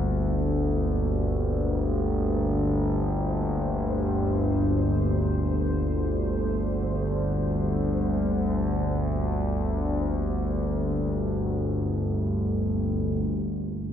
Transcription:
Already playing: synth drone G1 D2, ambient pad A#3 G4 D5
0.74 ambient pad C5
13.24 synth drone G1 D2

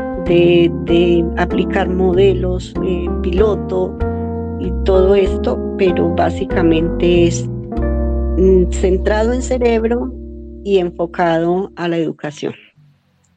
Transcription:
Already playing: upright bass D2, tine electric piano C4 C5
0.13 muted upright bass stroke
0.26 upright bass D#2, tine electric piano F#3 C#4 F4
0.88 upright bass C#2, tine electric piano A#3 A#4
1.50 upright bass D2, tine electric piano F#3 A3 B3 C4 E4 A4
2.13 upright bass B1
2.62 muted upright bass stroke
2.75 upright bass C#2, tine electric piano F3 C4 D#4 F4
3.07 tine electric piano G3 G4
3.37 upright bass D#2, tine electric piano A#3 A#4
4.00 upright bass F2, tine electric piano A#3 A#4
4.63 upright bass C2
4.94 tine electric piano G#3 G#4
5.14 muted upright bass stroke
5.25 upright bass D2, tine electric piano G#3 C4 F4
5.87 upright bass F2, tine electric piano C4 C5
6.38 muted upright bass stroke
6.50 upright bass G1, tine electric piano G#3 B3 F4 B4
7.14 upright bass B1
7.64 muted upright bass stroke
7.72 tine electric piano A#3 D#4
7.77 upright bass C2, tine electric piano F4
7.82 tine electric piano D5

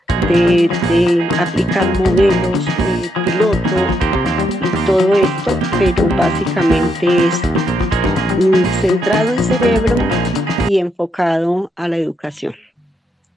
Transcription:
0.08 picked electric bass A#1, clean electric guitar F3 A#3 D#4 G#4, kick, closed hi-hat, claves
0.22 picked electric bass G2, clean electric guitar D#3 A#3 D#4 G#4, kick, high conga
0.33 picked electric bass A#1, clean electric guitar F3 A#3 G#4, snare, closed hi-hat, claves
0.47 clean electric guitar G3, snare, closed hi-hat
0.58 closed hi-hat
0.70 clean electric guitar F3 A#3 D#4 G#4, muted picked electric bass stroke, snare, claves
0.82 picked electric bass A#1, clean electric guitar F3 A#3 D#4 G#4, open hi-hat, high conga
1.07 muted clean electric guitar stroke, closed hi-hat, claves
1.20 clean electric guitar A#3 D#4 G#4
1.30 clean electric guitar D#3 F3 A#3 D#4 G#4, snare, closed hi-hat, high conga
1.46 snare, closed hi-hat
1.56 picked electric bass A#1, closed hi-hat, claves
1.68 clean electric guitar A#3 D#4 G#4, snare, high conga
1.80 picked electric bass F2, clean electric guitar F3 G3 A#3 D#4 G#4, closed hi-hat
1.95 kick, closed hi-hat
2.05 picked electric bass A#1, clean electric guitar G#3, kick, snare, closed hi-hat, claves
2.17 picked electric bass G2, clean electric guitar A#3 D#4 G#4, kick, high conga
2.29 picked electric bass A#1, clean electric guitar F3 A#3 D#4 G#4, snare, closed hi-hat, claves
2.44 closed hi-hat
2.54 clean electric guitar D3, closed hi-hat, high conga
2.67 clean electric guitar A#3 D#4 G#4, muted picked electric bass stroke, snare, claves
2.78 picked electric bass A#1, clean electric guitar A#3 D#4 G#4, muted clean electric guitar stroke, kick, open hi-hat, high conga
3.03 closed hi-hat, claves
3.16 clean electric guitar F3 A#3 G#4
3.27 clean electric guitar F3 A#3 D#4 G#4, snare, closed hi-hat, high conga
3.40 clean electric guitar F3, snare, closed hi-hat
3.53 picked electric bass A#1, kick, closed hi-hat, claves
3.64 clean electric guitar D#3 A#3 D#4 G#4, snare, high conga
3.76 picked electric bass F2, clean electric guitar F3 A#3 D#4 G#4, closed hi-hat
3.89 clean electric guitar F3, kick, snare, high conga
4.00 picked electric bass D#2, clean electric guitar F3 A#3 C4 G4, kick, closed hi-hat, claves
4.13 picked electric bass C3, clean electric guitar A#3 C4 G4, muted clean electric guitar stroke, kick, high conga
4.25 picked electric bass D#2, clean electric guitar F3 A#3 C4 G4, snare, closed hi-hat, claves
4.38 clean electric guitar G3, closed hi-hat
4.49 closed hi-hat, high conga
4.62 clean electric guitar F3 A#3 C4 G4, muted picked electric bass stroke, snare, claves
4.73 picked electric bass D#2, clean electric guitar F3 A#3 C4 G4, open hi-hat, high conga
4.99 clean electric guitar F3, closed hi-hat, claves
5.12 clean electric guitar A#3 C4 G4, snare
5.23 clean electric guitar D3 F3 C4 G4, muted clean electric guitar stroke, snare, closed hi-hat, high conga
5.38 snare, closed hi-hat
5.47 picked electric bass D#2, clean electric guitar D#3, closed hi-hat, claves
5.61 clean electric guitar A#3 G4, snare, high conga
5.72 picked electric bass A#1, clean electric guitar F3 A#3 C4 G4, snare, closed hi-hat, high conga
5.86 kick, closed hi-hat, high conga
5.97 picked electric bass D#2, clean electric guitar G3, kick, closed hi-hat, claves
6.10 picked electric bass C3, clean electric guitar A#3 C4 G4, kick, high conga
6.21 picked electric bass D#2, clean electric guitar F3 A#3 C4 G4, snare, closed hi-hat, claves
6.35 snare, closed hi-hat
6.45 clean electric guitar D3, snare, closed hi-hat, high conga
6.58 clean electric guitar C4 G4, muted picked electric bass stroke, muted clean electric guitar stroke, snare, claves
6.69 picked electric bass D#2, clean electric guitar F3 A#3 C4 G4, kick, open hi-hat, high conga
6.83 clean electric guitar D#3
6.95 closed hi-hat, claves
7.07 clean electric guitar F3 A#3 C4 G4, snare
7.18 clean electric guitar F3 A#3 C4 G4, snare, closed hi-hat, high conga
7.32 clean electric guitar F3, snare, closed hi-hat
7.42 picked electric bass D#2, kick, closed hi-hat, claves
7.55 clean electric guitar D#3 A#3 C4 G4, snare, high conga
7.66 picked electric bass A#1, clean electric guitar F3 A#3 C4 G4, closed hi-hat, high conga
7.80 clean electric guitar F3, kick, snare, high conga
7.91 picked electric bass A#1, clean electric guitar F3 A#3 D#4 G#4, kick, closed hi-hat, claves
8.04 picked electric bass G2, clean electric guitar D#3 A#3 D#4 G#4, kick, snare, high conga
8.16 picked electric bass A#1, clean electric guitar F3 A#3 G#4, muted clean electric guitar stroke, snare, closed hi-hat, claves
8.29 clean electric guitar G3, closed hi-hat
8.41 closed hi-hat
8.53 clean electric guitar G#3 A#3 D#4 G#4, muted picked electric bass stroke, snare, claves
8.64 picked electric bass A#1, clean electric guitar F3 A#3 D#4 G#4, open hi-hat, high conga
8.88 clean electric guitar F3, closed hi-hat, claves
9.02 clean electric guitar A#3 D#4 G#4, snare
9.13 clean electric guitar D#3 A#3 D#4 G#4, snare, closed hi-hat, high conga
9.27 snare, closed hi-hat
9.37 picked electric bass A#1, clean electric guitar F3, closed hi-hat, claves
9.50 clean electric guitar A#3 G#4, muted clean electric guitar stroke, snare, high conga
9.60 picked electric bass F2, clean electric guitar F3 G3 A#3 D#4 G#4, closed hi-hat, high conga
9.73 kick, closed hi-hat, high conga
9.87 picked electric bass A#1, clean electric guitar G#3, kick, closed hi-hat, claves
9.97 picked electric bass G2, clean electric guitar A#3 D#4 G#4, kick, high conga
10.10 picked electric bass A#1, clean electric guitar F3 A#3 D#4 G#4, snare, closed hi-hat, claves
10.25 snare, closed hi-hat
10.34 clean electric guitar D3, closed hi-hat, high conga
10.47 clean electric guitar A#3 D#4 G#4, muted picked electric bass stroke, snare, claves
10.58 picked electric bass A#1, clean electric guitar F3 A#3 D#4 G#4, kick, open hi-hat, high conga

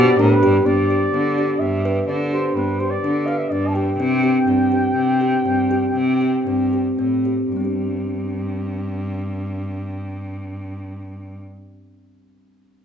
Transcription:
Already playing: cello B2, kalimba G4, flugelhorn D5
0.19 cello A2, kalimba D4, flugelhorn B4
0.43 cello G2, kalimba G4
0.65 cello G2, kalimba B3, flugelhorn D5
0.90 kalimba G4
1.14 cello D3, kalimba B3
1.38 kalimba G4
1.59 cello G2, kalimba B3, flugelhorn E5
1.85 kalimba B4
2.08 cello D3, kalimba D4, flugelhorn D5
2.31 kalimba G4, flugelhorn C5
2.55 cello G2, kalimba B3, flugelhorn B4
2.79 kalimba G4, flugelhorn C5
2.90 flugelhorn D5
3.04 cello D3, kalimba D4
3.26 kalimba B4, flugelhorn F5
3.38 flugelhorn E5
3.50 cello G2, kalimba D4, flugelhorn D5
3.67 flugelhorn A5
3.74 kalimba G4, flugelhorn G5
3.99 cello C3, kalimba C4
4.23 kalimba G4
4.47 cello G2, kalimba C4
4.72 kalimba G4
4.96 cello C3, kalimba C4
5.21 kalimba G4
5.46 cello G2, kalimba C4
5.71 kalimba G4
5.96 cello C3, kalimba C4
6.21 kalimba G4
6.47 cello G2, kalimba C4
6.73 kalimba G4
6.99 cello A2, kalimba C4
7.25 kalimba G4
7.52 cello G2, kalimba G3
7.57 kalimba B3 D4
7.64 kalimba G4

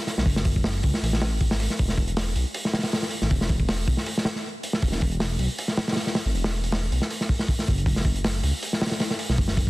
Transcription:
0.07 snare, open hi-hat
0.18 detuned saw bass B1, snare
0.26 detuned saw bass F#1, kick, open hi-hat
0.36 snare
0.45 kick, open hi-hat
0.56 kick
0.64 snare, open hi-hat
0.83 detuned saw bass C#2, kick, open hi-hat
0.94 snare
1.03 detuned saw bass A1, open hi-hat
1.13 snare
1.22 snare, open hi-hat
1.32 detuned saw bass G#1
1.40 kick, open hi-hat
1.51 snare, open hi-hat
1.60 open hi-hat
1.70 snare
1.79 detuned saw bass E1, kick, open hi-hat
1.89 snare
1.97 kick, open hi-hat
2.08 closed hi-hat
2.17 snare, open hi-hat
2.36 detuned saw bass B1, open hi-hat
2.54 open hi-hat
2.65 snare
2.73 snare, open hi-hat
2.79 snare, open hi-hat
2.83 snare, open hi-hat
2.92 snare, open hi-hat
3.02 snare
3.10 open hi-hat
3.22 detuned saw bass G#1, snare
3.31 detuned saw bass E1, kick, open hi-hat
3.41 snare
3.49 kick, open hi-hat
3.60 kick
3.69 snare, open hi-hat
3.88 detuned saw bass B1, kick, open hi-hat
3.97 snare
4.06 open hi-hat
4.18 snare
4.25 snare, open hi-hat
4.36 snare
4.63 open hi-hat
4.73 snare
4.82 detuned saw bass E1, kick, open hi-hat
4.92 snare
5.01 kick, open hi-hat
5.11 closed hi-hat
5.20 snare, open hi-hat
5.39 detuned saw bass B1, open hi-hat
5.58 open hi-hat
5.68 snare
5.77 snare, open hi-hat
5.88 snare, open hi-hat
5.92 snare, open hi-hat
5.96 snare, open hi-hat
6.07 snare
6.15 snare, open hi-hat
6.26 detuned saw bass G#1
6.34 detuned saw bass E1, open hi-hat
6.44 snare, open hi-hat
6.64 open hi-hat
6.72 snare, open hi-hat
6.91 detuned saw bass B1, open hi-hat
7.02 snare
7.10 open hi-hat
7.21 snare
7.29 kick, open hi-hat
7.39 snare
7.48 kick, open hi-hat
7.59 snare
7.67 detuned saw bass F#1, kick, open hi-hat
7.78 closed hi-hat
7.86 detuned saw bass F#1, kick, open hi-hat
7.96 snare
8.05 kick, open hi-hat
8.16 closed hi-hat
8.24 snare, open hi-hat
8.43 detuned saw bass C#2, open hi-hat
8.62 open hi-hat
8.73 snare
8.81 snare, open hi-hat
8.86 snare, open hi-hat
8.91 snare, open hi-hat
9.00 snare, open hi-hat
9.11 snare
9.19 open hi-hat
9.29 detuned saw bass B1, snare
9.38 detuned saw bass F#1, kick, open hi-hat
9.48 snare
9.57 kick, open hi-hat

